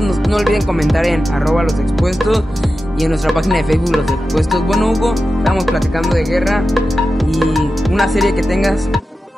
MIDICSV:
0, 0, Header, 1, 4, 480
1, 0, Start_track
1, 0, Tempo, 434783
1, 991, Time_signature, 4, 2, 24, 8
1, 9945, End_track
2, 0, Start_track
2, 0, Title_t, "Analog synth pad"
2, 0, Program_c, 0, 89
2, 0, Note_on_c, 0, 53, 80
2, 0, Note_on_c, 0, 55, 75
2, 0, Note_on_c, 0, 58, 74
2, 0, Note_on_c, 0, 62, 73
2, 0, Note_on_c, 0, 67, 88
2, 2860, Note_off_c, 0, 58, 0
2, 2861, Note_off_c, 0, 62, 0
2, 2862, Note_off_c, 0, 67, 0
2, 2863, Note_off_c, 0, 55, 0
2, 2908, Note_on_c, 0, 60, 74
2, 2908, Note_on_c, 0, 67, 91
2, 2909, Note_on_c, 0, 63, 74
2, 2910, Note_on_c, 0, 57, 76
2, 6711, Note_off_c, 0, 67, 0
2, 6739, Note_on_c, 0, 69, 91
2, 9945, Note_off_c, 0, 53, 0
2, 9945, Note_off_c, 0, 57, 0
2, 9945, Note_off_c, 0, 60, 0
2, 9945, Note_off_c, 0, 63, 0
2, 9945, Note_off_c, 0, 69, 0
2, 9945, End_track
3, 0, Start_track
3, 0, Title_t, "Sub bass"
3, 0, Program_c, 1, 38
3, 0, Note_on_c, 1, 31, 84
3, 2892, Note_off_c, 1, 31, 0
3, 2909, Note_on_c, 1, 29, 86
3, 9945, Note_off_c, 1, 29, 0
3, 9945, End_track
4, 0, Start_track
4, 0, Title_t, "Drums"
4, 270, Note_on_c, 9, 36, 104
4, 380, Note_off_c, 9, 36, 0
4, 427, Note_on_c, 9, 42, 52
4, 513, Note_on_c, 9, 37, 103
4, 537, Note_off_c, 9, 42, 0
4, 624, Note_off_c, 9, 37, 0
4, 663, Note_on_c, 9, 36, 60
4, 670, Note_on_c, 9, 42, 41
4, 774, Note_off_c, 9, 36, 0
4, 781, Note_off_c, 9, 42, 0
4, 906, Note_on_c, 9, 42, 53
4, 990, Note_on_c, 9, 36, 115
4, 1016, Note_off_c, 9, 42, 0
4, 1100, Note_off_c, 9, 36, 0
4, 1149, Note_on_c, 9, 42, 30
4, 1259, Note_off_c, 9, 42, 0
4, 1385, Note_on_c, 9, 42, 53
4, 1496, Note_off_c, 9, 42, 0
4, 1623, Note_on_c, 9, 42, 29
4, 1734, Note_off_c, 9, 42, 0
4, 1865, Note_on_c, 9, 42, 54
4, 1976, Note_off_c, 9, 42, 0
4, 2189, Note_on_c, 9, 36, 97
4, 2299, Note_off_c, 9, 36, 0
4, 2348, Note_on_c, 9, 42, 52
4, 2435, Note_on_c, 9, 37, 103
4, 2458, Note_off_c, 9, 42, 0
4, 2545, Note_off_c, 9, 37, 0
4, 2582, Note_on_c, 9, 36, 102
4, 2590, Note_on_c, 9, 42, 41
4, 2693, Note_off_c, 9, 36, 0
4, 2701, Note_off_c, 9, 42, 0
4, 2828, Note_on_c, 9, 42, 51
4, 2909, Note_on_c, 9, 36, 114
4, 2938, Note_off_c, 9, 42, 0
4, 3019, Note_off_c, 9, 36, 0
4, 3072, Note_on_c, 9, 42, 29
4, 3183, Note_off_c, 9, 42, 0
4, 3309, Note_on_c, 9, 42, 52
4, 3420, Note_off_c, 9, 42, 0
4, 3551, Note_on_c, 9, 42, 29
4, 3633, Note_on_c, 9, 37, 99
4, 3662, Note_off_c, 9, 42, 0
4, 3744, Note_off_c, 9, 37, 0
4, 3788, Note_on_c, 9, 42, 51
4, 3872, Note_on_c, 9, 77, 57
4, 3899, Note_off_c, 9, 42, 0
4, 3982, Note_off_c, 9, 77, 0
4, 4111, Note_on_c, 9, 36, 99
4, 4221, Note_off_c, 9, 36, 0
4, 4266, Note_on_c, 9, 42, 51
4, 4348, Note_on_c, 9, 37, 101
4, 4376, Note_off_c, 9, 42, 0
4, 4458, Note_off_c, 9, 37, 0
4, 4503, Note_on_c, 9, 42, 41
4, 4503, Note_on_c, 9, 77, 54
4, 4504, Note_on_c, 9, 36, 58
4, 4613, Note_off_c, 9, 42, 0
4, 4613, Note_off_c, 9, 77, 0
4, 4614, Note_off_c, 9, 36, 0
4, 4745, Note_on_c, 9, 42, 50
4, 4828, Note_on_c, 9, 36, 111
4, 4855, Note_off_c, 9, 42, 0
4, 4939, Note_off_c, 9, 36, 0
4, 4982, Note_on_c, 9, 42, 28
4, 4982, Note_on_c, 9, 77, 62
4, 5092, Note_off_c, 9, 42, 0
4, 5092, Note_off_c, 9, 77, 0
4, 5223, Note_on_c, 9, 42, 52
4, 5223, Note_on_c, 9, 77, 51
4, 5333, Note_off_c, 9, 42, 0
4, 5333, Note_off_c, 9, 77, 0
4, 5465, Note_on_c, 9, 42, 29
4, 5575, Note_off_c, 9, 42, 0
4, 5703, Note_on_c, 9, 42, 50
4, 5813, Note_off_c, 9, 42, 0
4, 6030, Note_on_c, 9, 36, 94
4, 6030, Note_on_c, 9, 77, 51
4, 6140, Note_off_c, 9, 36, 0
4, 6140, Note_off_c, 9, 77, 0
4, 6182, Note_on_c, 9, 42, 50
4, 6270, Note_on_c, 9, 37, 96
4, 6292, Note_off_c, 9, 42, 0
4, 6381, Note_off_c, 9, 37, 0
4, 6422, Note_on_c, 9, 36, 97
4, 6426, Note_on_c, 9, 42, 40
4, 6533, Note_off_c, 9, 36, 0
4, 6536, Note_off_c, 9, 42, 0
4, 6664, Note_on_c, 9, 42, 50
4, 6664, Note_on_c, 9, 77, 35
4, 6748, Note_on_c, 9, 36, 105
4, 6774, Note_off_c, 9, 42, 0
4, 6774, Note_off_c, 9, 77, 0
4, 6859, Note_off_c, 9, 36, 0
4, 6905, Note_on_c, 9, 42, 28
4, 7015, Note_off_c, 9, 42, 0
4, 7143, Note_on_c, 9, 42, 54
4, 7253, Note_off_c, 9, 42, 0
4, 7384, Note_on_c, 9, 42, 29
4, 7469, Note_on_c, 9, 37, 95
4, 7494, Note_off_c, 9, 42, 0
4, 7579, Note_off_c, 9, 37, 0
4, 7622, Note_on_c, 9, 42, 52
4, 7704, Note_on_c, 9, 77, 62
4, 7733, Note_off_c, 9, 42, 0
4, 7815, Note_off_c, 9, 77, 0
4, 7948, Note_on_c, 9, 36, 97
4, 8059, Note_off_c, 9, 36, 0
4, 8098, Note_on_c, 9, 42, 51
4, 8186, Note_on_c, 9, 37, 95
4, 8208, Note_off_c, 9, 42, 0
4, 8297, Note_off_c, 9, 37, 0
4, 8342, Note_on_c, 9, 36, 54
4, 8342, Note_on_c, 9, 42, 42
4, 8342, Note_on_c, 9, 77, 59
4, 8453, Note_off_c, 9, 36, 0
4, 8453, Note_off_c, 9, 42, 0
4, 8453, Note_off_c, 9, 77, 0
4, 8581, Note_on_c, 9, 42, 51
4, 8669, Note_on_c, 9, 36, 109
4, 8692, Note_off_c, 9, 42, 0
4, 8780, Note_off_c, 9, 36, 0
4, 8822, Note_on_c, 9, 42, 29
4, 8822, Note_on_c, 9, 77, 66
4, 8932, Note_off_c, 9, 42, 0
4, 8932, Note_off_c, 9, 77, 0
4, 9063, Note_on_c, 9, 42, 56
4, 9063, Note_on_c, 9, 77, 54
4, 9173, Note_off_c, 9, 42, 0
4, 9173, Note_off_c, 9, 77, 0
4, 9305, Note_on_c, 9, 42, 30
4, 9415, Note_off_c, 9, 42, 0
4, 9540, Note_on_c, 9, 42, 54
4, 9651, Note_off_c, 9, 42, 0
4, 9868, Note_on_c, 9, 77, 53
4, 9870, Note_on_c, 9, 36, 94
4, 9945, Note_off_c, 9, 36, 0
4, 9945, Note_off_c, 9, 77, 0
4, 9945, End_track
0, 0, End_of_file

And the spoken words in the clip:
No, no olviden comentar en arroba los expuestos y en nuestra página de Facebook Los Expuestos. Bueno, Hugo, estamos platicando de guerra y una serie que tengas.